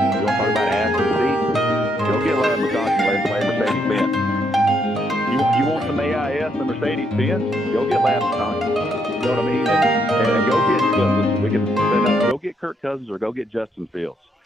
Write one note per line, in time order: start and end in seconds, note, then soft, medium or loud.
0.00 0.13 G2 medium
0.00 0.13 C4 soft
0.00 0.13 E4 soft
0.00 0.13 A#4 soft
0.00 0.12 E5 medium
0.00 0.11 G5 medium
0.12 0.25 C4 medium
0.12 0.25 E4 soft
0.12 0.26 A#4 soft
0.12 0.19 C5 medium
0.12 0.17 E5 medium
0.26 0.55 A#2 medium
0.26 0.54 F5 loud
0.26 0.55 G#5 loud
0.40 0.53 A#3 soft
0.40 0.53 D4 soft
0.40 0.54 G#4 soft
0.54 0.78 A#3 soft
0.54 0.78 D4 soft
0.54 0.79 G#4 soft
0.54 0.69 G5 medium
0.54 0.69 A#5 loud
0.69 0.98 F2 medium
0.69 0.90 F5 medium
0.69 0.94 G#5 loud
0.84 0.97 A#3 soft
0.84 0.97 D4 soft
0.84 0.98 G#4 medium
0.93 0.99 G#4 medium
0.93 0.97 C5 medium
0.98 1.10 A#3 medium
0.98 1.10 D4 soft
0.98 1.51 G4 medium
0.98 1.10 G#4 medium
0.98 1.51 A#4 medium
1.13 1.41 D#3 medium
1.28 1.40 A#3 soft
1.28 1.40 D#4 soft
1.28 1.41 G4 soft
1.41 1.64 A#3 soft
1.41 1.65 D#4 soft
1.41 1.65 G4 medium
1.54 1.83 A#2 medium
1.54 1.96 A#4 medium
1.54 1.95 D#5 loud
1.69 1.82 A#3 soft
1.69 1.83 D#4 soft
1.69 1.83 G4 soft
1.83 1.95 A#3 soft
1.83 1.96 D#4 soft
1.83 1.96 G4 medium
1.98 2.27 G#2 medium
1.98 2.54 G#4 medium
1.98 2.04 C5 medium
2.05 2.12 C5 medium
2.12 2.27 C4 soft
2.12 2.26 D#4 soft
2.12 2.27 G#4 medium
2.12 2.19 C5 medium
2.21 2.27 C5 medium
2.28 2.52 C4 soft
2.28 2.51 D#4 soft
2.28 2.52 G#4 soft
2.28 2.34 C5 medium
2.36 2.42 C5 soft
2.40 2.70 D#3 medium
2.40 2.46 C5 medium
2.46 2.52 C5 medium
2.56 2.69 C4 soft
2.56 2.69 D#4 soft
2.56 2.69 G#4 soft
2.70 2.82 C4 soft
2.70 2.82 D#4 soft
2.70 2.82 G#4 soft
2.84 3.13 D#3 medium
2.84 2.92 G5 medium
2.98 3.11 A#3 soft
2.98 3.11 D#4 soft
2.98 3.11 G4 soft
2.98 3.25 F5 medium
3.12 3.36 A#3 soft
3.12 3.36 D#4 soft
3.12 3.37 G4 soft
3.26 3.56 A#2 medium
3.26 3.41 D#5 medium
3.41 3.55 A#3 soft
3.41 3.56 D#4 soft
3.41 3.56 G4 soft
3.41 3.67 D5 medium
3.56 3.68 A#3 soft
3.56 3.68 D#4 soft
3.56 3.68 G4 medium
3.67 3.98 C3 medium
3.67 3.95 C5 medium
3.84 3.98 C4 soft
3.84 3.99 D4 soft
3.84 3.98 D#4 soft
3.98 4.22 C4 soft
3.98 4.22 D4 soft
3.98 4.22 D#4 soft
3.98 4.03 C5 medium
4.13 4.41 G2 medium
4.13 4.40 C5 medium
4.28 4.40 C4 soft
4.28 4.40 D4 soft
4.28 4.41 D#4 soft
4.41 4.52 C4 soft
4.41 4.52 D4 soft
4.41 4.53 D#4 soft
4.54 4.82 G#2 medium
4.54 4.67 G5 loud
4.67 4.82 G#3 soft
4.67 4.82 C4 soft
4.67 4.82 F4 soft
4.67 4.94 F5 medium
4.83 5.06 G#3 soft
4.83 5.06 C4 soft
4.83 5.06 F4 soft
4.95 5.24 D#3 medium
4.95 5.12 D#5 medium
5.10 5.26 G#3 soft
5.10 5.26 C4 soft
5.10 5.26 F4 soft
5.10 5.37 C5 medium
5.27 5.38 G#3 soft
5.27 5.38 C4 soft
5.27 5.38 F4 soft
5.39 5.68 A#2 medium
5.39 5.53 G5 medium
5.53 5.66 A#3 soft
5.53 5.67 D4 soft
5.53 5.67 F4 soft
5.53 5.80 F5 medium
5.67 5.91 A#3 soft
5.67 5.91 D4 soft
5.67 5.92 F4 soft
5.81 6.10 F2 medium
5.81 6.12 D5 medium
5.95 6.08 A#3 soft
5.95 6.09 D4 soft
5.95 6.10 F4 soft
6.10 6.22 A#3 soft
6.10 6.22 D4 soft
6.10 6.23 F4 medium
6.24 6.53 D#3 medium
6.40 6.52 C#4 soft
6.40 6.53 D#4 soft
6.40 6.53 G4 soft
6.54 6.77 C#4 soft
6.54 6.77 D#4 soft
6.54 6.78 G4 soft
6.68 6.96 A#2 medium
6.84 6.95 C#4 soft
6.84 6.96 D#4 soft
6.84 6.97 G4 soft
6.97 7.08 C#4 medium
6.97 7.08 D#4 soft
6.97 7.09 G4 medium
7.11 7.38 G#2 medium
7.26 7.38 A#3 soft
7.26 7.38 C4 soft
7.26 7.39 G#4 soft
7.40 7.62 A#3 soft
7.40 7.62 C4 soft
7.40 7.63 G#4 soft
7.52 7.80 D#3 medium
7.52 7.92 C5 medium
7.65 7.78 A#3 soft
7.65 7.79 C4 soft
7.65 7.79 G#4 soft
7.80 7.91 A#3 medium
7.80 7.92 C4 soft
7.80 7.92 G#4 soft
7.91 8.21 A#2 medium
7.91 8.08 G5 medium
8.06 8.21 A#3 soft
8.06 8.22 D4 soft
8.06 8.23 G#4 medium
8.06 8.20 F5 medium
8.21 8.46 A#3 soft
8.21 8.46 D4 soft
8.21 8.47 G#4 soft
8.21 8.32 C5 medium
8.32 8.64 F2 medium
8.32 8.61 D5 medium
8.50 8.64 A#3 soft
8.50 8.65 D4 soft
8.50 8.65 G#4 soft
8.61 8.66 F5 medium
8.65 8.77 A#3 soft
8.65 8.77 D4 soft
8.65 8.77 G#4 medium
8.76 8.84 D#5 medium
8.80 8.93 D#3 medium
8.85 8.90 D#5 medium
8.91 9.07 D#4 soft
8.91 9.07 F4 soft
8.91 9.08 G4 soft
8.91 8.96 D#5 medium
8.97 9.03 D#5 soft
9.05 9.32 D#4 soft
9.05 9.11 D#5 medium
9.09 9.32 F4 soft
9.09 9.33 G4 soft
9.09 9.19 D#5 medium
9.21 9.52 A#2 medium
9.21 9.64 A#4 medium
9.21 9.30 D#5 medium
9.26 9.65 G4 medium
9.38 9.52 D#4 soft
9.38 9.52 F4 soft
9.38 9.53 G4 soft
9.53 9.64 D#4 soft
9.53 9.64 F4 soft
9.53 9.65 G4 medium
9.66 9.96 D#3 medium
9.66 9.81 D#5 loud
9.66 9.82 G5 loud
9.82 9.95 A#3 medium
9.82 9.96 D#4 soft
9.82 9.96 G4 medium
9.82 10.08 A#4 medium
9.82 10.08 F5 loud
9.97 10.19 A#3 soft
9.97 10.20 D#4 soft
9.97 10.20 G4 soft
10.09 10.37 A#2 medium
10.09 10.24 A#4 medium
10.09 10.23 D#5 loud
10.25 10.39 A#3 soft
10.25 10.40 D#4 soft
10.25 10.41 G4 soft
10.25 10.51 A#4 medium
10.25 10.51 D5 medium
10.40 10.50 A#3 medium
10.40 10.51 D#4 medium
10.40 10.51 G4 medium
10.51 10.80 C3 medium
10.51 10.78 G4 medium
10.51 10.78 C5 medium
10.65 10.80 C4 soft
10.65 10.80 D4 soft
10.65 10.81 D#4 medium
10.79 11.03 C4 soft
10.79 11.03 D4 soft
10.79 11.04 D#4 medium
10.79 10.93 G#4 medium
10.79 10.92 C5 medium
10.93 11.22 G2 medium
10.93 11.24 C5 medium
10.93 11.23 D#5 medium
11.08 11.22 C4 medium
11.08 11.21 D4 soft
11.08 11.22 D#4 soft
11.22 11.33 C4 medium
11.22 11.33 D4 medium
11.22 11.34 D#4 medium
11.36 11.64 G#2 medium
11.50 11.65 G#3 soft
11.50 11.66 C4 soft
11.50 11.65 F4 medium
11.66 11.88 G#3 soft
11.66 11.89 C4 soft
11.66 11.89 F4 medium
11.77 12.06 D#3 medium
11.77 12.06 G#4 medium
11.77 12.04 C5 medium
11.92 12.06 G#3 soft
11.92 12.06 C4 soft
11.92 12.06 F4 medium
12.06 12.18 G#3 soft
12.06 12.18 C4 soft
12.06 12.18 F4 soft
12.06 12.21 D5 medium
12.06 12.20 F5 medium
12.20 12.31 A#2 medium
12.20 12.31 A#4 medium
12.20 12.31 D5 medium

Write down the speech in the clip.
You want to talk about ass and seats? Go get Ladd McConkey and let him play Mercedes Benz. You you want some AIS and Mercedes Benz? Go get Ladd McConkey. You know what I mean? And, and, go get go listen. We can send up. Go get Kirk Cousins or go get Justin Fields.